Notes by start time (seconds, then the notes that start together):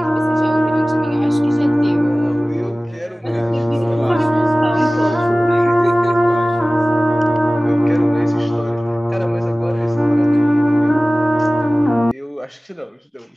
Already playing: A#2
0.03 D#4
1.05 D4
3.15 A#2
4.09 F4
4.16 D#4
5.16 F4
6.13 F4
6.62 D#4
7.58 D4
9.96 D4
10.90 D#4
11.63 D4
11.88 A#3